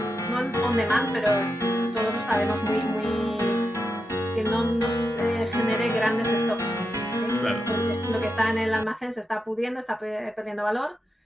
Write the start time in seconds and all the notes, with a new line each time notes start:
Already playing: G#2 D4 F4
0.18 F3
0.54 F#2 D#3 D#4 F#4
0.73 G#4
0.89 F2 A#4
1.08 B4
1.26 C3 F3 F4 G#4
1.61 A#2 F#3 A#4
1.96 G#2 G#3 D#4 C5
2.13 C#4
2.31 F#2 C4 D#5
2.49 C#4
2.66 F2 C#3 F5
3.04 D#2
3.39 A#2 F#3 D#4 F#5
3.75 G#2 E4
4.10 F#2 F#4 A#5
4.46 E2 A#4
4.81 D#2 D#3 B4 B5
5.19 F#2
5.53 B2 G#3 G#4 G#5
5.71 F3
5.89 D#3 F#5
6.06 C#3
6.24 A#2 D#3 A#4 G#5
6.59 G#2 F3 A#5
6.77 F#3
6.94 C#3 G#3 G#4 B5
7.12 A#3
7.29 B2 B3
7.48 G#3
7.66 F#2 A#3 A#4 F#5
8.03 B3
8.22 C#4
8.39 D#4
8.75 C#4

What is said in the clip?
no on demand, pero todos lo sabemos, muy, muy que no nos genere grandes stocks. Claro. Porque lo que está en el almacén se está pudiendo, está perdiendo valor